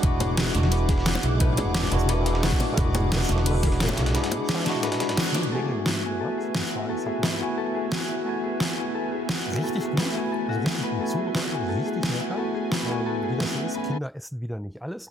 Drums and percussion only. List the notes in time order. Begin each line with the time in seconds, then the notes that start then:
0.03 kick, closed hi-hat
0.20 closed hi-hat, high bongo
0.37 snare, closed hi-hat
0.46 snare
0.55 snare, closed hi-hat
0.63 snare
0.72 closed hi-hat
0.89 kick, snare, closed hi-hat
0.98 snare
1.06 snare, closed hi-hat
1.15 high bongo
1.23 closed hi-hat
1.40 kick, closed hi-hat
1.57 closed hi-hat, high bongo
1.74 snare, closed hi-hat
1.84 snare
1.92 closed hi-hat
2.09 closed hi-hat
2.26 closed hi-hat
2.35 snare
2.43 snare, closed hi-hat
2.52 kick
2.60 closed hi-hat, open hi-hat, high bongo
2.77 kick, closed hi-hat
2.95 closed hi-hat, high bongo
3.12 snare, closed hi-hat
3.21 snare
3.29 snare, closed hi-hat
3.38 snare
3.46 closed hi-hat
3.63 kick, snare, closed hi-hat
3.72 snare
3.80 snare, closed hi-hat
3.89 high bongo
3.97 snare, closed hi-hat
4.06 snare, closed hi-hat
4.15 snare, closed hi-hat
4.24 snare, closed hi-hat
4.31 closed hi-hat, high bongo
4.49 snare, closed hi-hat
4.58 snare
4.66 snare, closed hi-hat
4.83 snare, closed hi-hat
4.92 snare, closed hi-hat
5.00 snare, closed hi-hat
5.09 snare, closed hi-hat
5.17 snare, closed hi-hat
5.34 snare, closed hi-hat, open hi-hat, high bongo
5.43 closed hi-hat
5.86 snare
6.55 snare
7.23 snare
7.92 snare
8.60 snare
9.29 snare
9.97 snare
10.66 snare
11.35 snare
12.03 snare
12.72 snare
13.40 snare